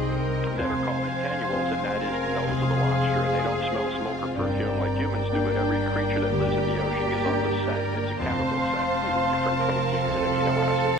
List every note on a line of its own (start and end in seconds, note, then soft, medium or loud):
0.00 0.54 C2 medium
0.00 0.61 G2 medium
0.00 0.54 G3 medium
0.00 0.54 C4 medium
0.00 0.54 C4 soft
0.00 0.54 D#4 medium
0.00 0.54 G4 medium
0.00 0.12 G#4 medium
0.00 0.54 C5 medium
0.00 0.54 D#5 medium
0.00 0.54 G5 medium
0.00 0.59 G5 medium
0.00 0.54 C6 medium
0.11 0.58 A#4 medium
0.57 4.37 F1 medium
0.57 1.50 F2 medium
0.57 4.34 G#3 medium
0.57 5.28 C4 medium
0.57 2.00 C5 medium
0.57 4.33 C5 medium
0.57 2.44 F5 medium
0.57 4.34 F5 medium
0.57 2.47 G#5 medium
0.57 4.34 G#5 medium
0.57 2.44 C6 medium
1.53 2.43 C4 medium
1.53 2.44 F4 soft
1.53 2.44 G#4 medium
2.00 2.46 A#4 loud
2.47 3.39 C2 medium
2.47 3.87 G#4 loud
2.47 4.06 F5 medium
2.47 4.06 G#5 medium
2.47 4.06 C6 medium
3.42 4.33 C4 medium
3.42 4.33 F4 medium
3.42 4.34 G#4 medium
3.90 4.37 F4 medium
4.37 8.16 G1 medium
4.37 5.28 G2 medium
4.37 8.02 G3 medium
4.37 8.02 A#4 medium
4.37 8.16 D5 medium
4.37 5.28 D5 medium
4.37 8.16 G5 medium
4.37 5.28 G5 medium
4.37 5.28 A#5 medium
5.31 6.26 A#3 medium
5.31 8.20 A#3 medium
5.31 6.26 D4 medium
5.31 6.26 D4 soft
5.31 6.26 G4 medium
5.31 6.28 D5 medium
5.31 6.28 G5 medium
5.31 6.28 A#5 medium
6.29 7.23 D2 medium
6.29 7.73 G4 loud
6.29 8.17 D5 medium
6.29 8.16 G5 medium
6.29 8.22 A#5 medium
7.25 8.16 A#3 medium
7.25 8.16 D4 medium
7.25 8.16 G4 medium
7.73 8.20 A#4 loud
8.19 10.98 F1 medium
8.19 9.10 F2 medium
8.19 10.98 F3 medium
8.19 10.98 C4 medium
8.19 9.56 C5 loud
8.19 10.98 C5 medium
8.19 10.98 F5 medium
8.19 10.03 F5 medium
8.19 10.98 A5 medium
8.19 10.03 A5 medium
8.19 10.05 C6 medium
9.13 10.02 C4 medium
9.13 10.03 F4 medium
9.13 10.03 C5 medium
9.59 10.06 A#4 loud
10.06 10.98 C2 medium
10.06 10.98 A4 loud
10.06 10.98 F5 medium
10.06 10.98 A5 medium
10.06 10.98 C6 medium